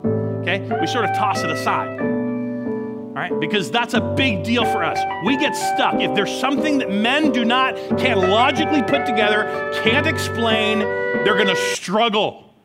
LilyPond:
<<
  \new Staff \with { instrumentName = "Pedal steel guitar" } { \time 3/4 \key g \major \tempo 4 = 92 r4 g''8 g''8 e''8 e''8 | d''4. r4. | r4 g''8 g''16 b''16 a''8 g''8~ | g''2 r4 |
r8 e''16 fis''16 g''8 fis''4 d''8~ | d''8 r2 r8 | }
  \new Staff \with { instrumentName = "Clarinet" } { \time 3/4 \key g \major r2. | r2. | r2. | r2. |
a'2.~ | a'4 g'8 b'4. | }
  \new Staff \with { instrumentName = "Felt piano" } { \time 3/4 \key g \major << { r2. | r2. | r2. | r2 d''16 ees''16 g''8 |
r2. | r2. | } \\ { <g c' a'>4 <g c' a'>4 <g c' c''>4 | <a d' b'>4 <a d' b'>4 <a d' b'>4 | <g f' b'>4 <g f' a'>4 <g f' b'>4 | <g ees' c''>4 <g ees' c''>4 <g ees' c''>4 |
<g fis' b'>4 <fis g b'>4 <g fis' b'>4 | <g fis' b'>4 <g b' fis''>4 <g fis' b'>4 | } >> }
  \new Staff \with { instrumentName = "Felt piano" } { \clef bass \time 3/4 \key g \major <a,, a,>2. | <b,, b,>2. | <g,, g,>2. | <c, c>2. |
<g,, g,>2. | <g,, g,>2. | }
>>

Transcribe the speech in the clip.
Okay? We sort of toss it aside. All right? Because that's a big deal for us. We get stuck. If there's something that men do not, can't logically put together, can't explain, they're going to struggle.